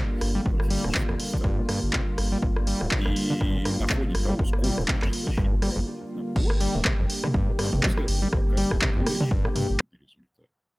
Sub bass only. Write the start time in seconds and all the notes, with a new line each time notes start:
0.21 G1
0.46 G1
0.84 D1
1.09 G1
1.44 G1
1.83 G1
2.18 G1
2.42 G1
2.81 D1
3.06 G1
3.41 G1
3.79 G1
4.15 G1
4.39 G1
4.78 D1
5.02 G1
5.38 G1
5.76 G1
6.36 G1
6.75 D1
6.99 G1
7.34 G1
7.73 G1
8.08 G1
8.33 G1
8.71 D1
8.96 G1
9.31 G1
9.70 G1